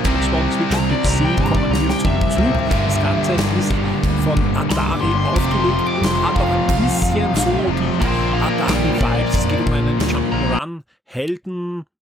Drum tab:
CC |x---x-----------|x---x---x---x---|x---x---x---x---|x---x---x---x---|
SD |----o-----oo----|----o-------o---|----o-------o---|----o-------o---|
T1 |--------o-------|----------------|----------------|----------------|
FT |--------------oo|----------------|----------------|----------------|
BD |o-----o-oo--oo--|o-----o-o-o-----|o-----o-o-o-----|o-----o-o-o-----|